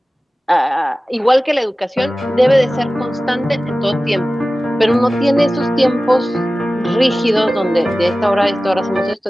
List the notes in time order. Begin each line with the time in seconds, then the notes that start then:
1.97 G2
2.22 A#3
2.46 D3
2.71 A#3
2.95 D4
3.19 A#3
3.44 D3
3.68 A#3
3.92 D3
4.16 A#3
4.40 D4
4.64 A#3
4.88 A#2
5.12 A#3
5.37 F3
5.60 A#3
5.84 D4
6.10 A#3
6.35 F3
6.60 A#3
6.85 F3
7.10 A#3
7.36 D4
7.48 C5
7.62 A#3
7.85 G2 D5
8.05 A#3
8.23 G4
8.42 D4
8.79 A#3
8.96 G4 D5